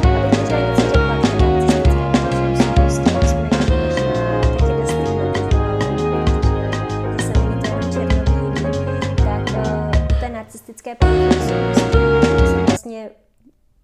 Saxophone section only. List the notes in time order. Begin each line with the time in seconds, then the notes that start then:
0.03 A#3 C#4 F#4
0.32 G#4
0.49 C#4 F#4 A#4
0.94 C#4 F#4 A#4
1.23 G#4
1.39 A#3 C#4 F#4
1.87 G#3 A#3 F4
3.70 F4 F#4 C5
4.61 C#4 F#4 A#4
5.51 C4 D#4 G#4
6.43 C4 D#4 G#4
11.02 A#3 C#4 F#4
11.47 C#4 F#4 A#4
11.94 C#4 F#4 A#4
12.68 F#4